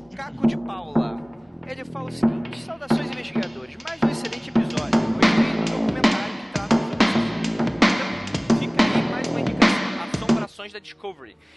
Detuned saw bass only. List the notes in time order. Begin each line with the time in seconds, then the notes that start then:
Already playing: A1
1.19 E1
4.77 A1
5.14 A1
5.88 G1
6.93 A1
8.12 G1
8.34 E1
8.72 E1
9.47 D1